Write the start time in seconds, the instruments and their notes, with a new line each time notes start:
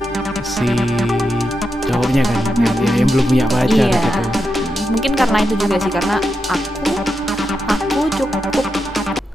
Already playing: synth texture D4, ambient pad D4 G4 G5 D6
0.04 closed hi-hat
0.15 acid bass G3, closed hi-hat
0.25 acid bass G3, closed hi-hat
0.36 acid bass G3, closed hi-hat
0.46 closed hi-hat
0.57 acid bass G#3, closed hi-hat
0.67 acid bass G3, closed hi-hat
0.78 acid bass G3, closed hi-hat
0.88 closed hi-hat
0.99 acid bass G3, closed hi-hat
1.09 acid bass G4, closed hi-hat
1.20 acid bass G4, closed hi-hat
1.30 closed hi-hat
1.41 closed hi-hat
1.51 closed hi-hat
1.62 acid bass G#3, closed hi-hat
1.72 closed hi-hat
1.83 acid bass G4, closed hi-hat
1.93 acid bass F3, closed hi-hat
2.03 acid bass G3, synth texture D4, snare, closed hi-hat
2.14 closed hi-hat
2.24 acid bass G#3, open hi-hat
2.35 acid bass G3, snare, closed hi-hat
2.45 acid bass G3, closed hi-hat
2.56 closed hi-hat
2.66 acid bass G3, snare, open hi-hat
2.77 acid bass G4, closed hi-hat
2.87 acid bass G4, snare, closed hi-hat
2.98 closed hi-hat
3.08 open hi-hat
3.19 snare, closed hi-hat
3.29 closed hi-hat
3.40 closed hi-hat
3.50 acid bass G3, open hi-hat
3.61 acid bass G3, closed hi-hat
3.71 acid bass G3, snare, closed hi-hat
3.82 closed hi-hat
3.92 acid bass G#3, open hi-hat
4.03 acid bass G3, snare, closed hi-hat
4.13 acid bass G3, closed hi-hat
4.24 closed hi-hat
4.34 acid bass G3, snare, open hi-hat
4.45 acid bass G4, closed hi-hat
4.55 acid bass G4, snare, closed hi-hat
4.66 closed hi-hat
4.76 open hi-hat
4.87 closed hi-hat
4.97 closed hi-hat
5.08 closed hi-hat
5.18 acid bass G3, snare, open hi-hat
5.29 acid bass G3, closed hi-hat
5.39 acid bass G3, snare, closed hi-hat
5.50 closed hi-hat
5.60 acid bass G#3, open hi-hat
5.71 acid bass G3, closed hi-hat
5.81 acid bass G3, closed hi-hat
5.92 closed hi-hat
6.02 acid bass G3, snare, open hi-hat
6.13 acid bass G4, closed hi-hat
6.23 acid bass G4, snare, closed hi-hat
6.34 closed hi-hat
6.44 open hi-hat
6.55 snare, closed hi-hat
6.65 closed hi-hat
6.76 closed hi-hat
6.86 acid bass G3, snare, open hi-hat
6.97 acid bass G3, closed hi-hat
7.07 acid bass G3, snare, closed hi-hat
7.18 closed hi-hat
7.28 acid bass G#3, open hi-hat
7.38 acid bass G3, snare, closed hi-hat
7.49 acid bass G3, closed hi-hat
7.59 closed hi-hat
7.70 acid bass G3, snare, open hi-hat
7.80 acid bass G4, closed hi-hat
7.91 acid bass G4, snare, closed hi-hat
8.01 closed hi-hat
8.12 acid bass G3, open hi-hat
8.22 closed hi-hat
8.33 acid bass G3, closed hi-hat
8.43 acid bass G3, closed hi-hat
8.54 acid bass G#3, snare, open hi-hat
8.64 acid bass G3, closed hi-hat
8.75 acid bass G3, snare, closed hi-hat, riser
8.85 closed hi-hat
8.96 acid bass G#3, snare, open hi-hat
9.06 acid bass G3, closed hi-hat